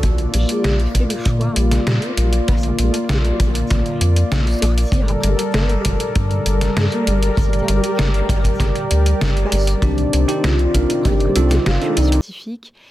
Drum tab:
HH |xxxxxxxxxxxxxxxx|xxxxxxxxxxxxxxxx|xxxxxxxxxxxxxxxx|xxxxxxxxxxxxxxxx|
SD |----o------oo---|----o---o---o---|----o------oo---|----o---o---o---|
BD |o-----o-o-------|o-----o-o-------|o-----o-o-------|o-----ooo-------|

HH |xxxxxxxxxxxxxxxx|
SD |----o------oo---|
BD |o-----o-o-------|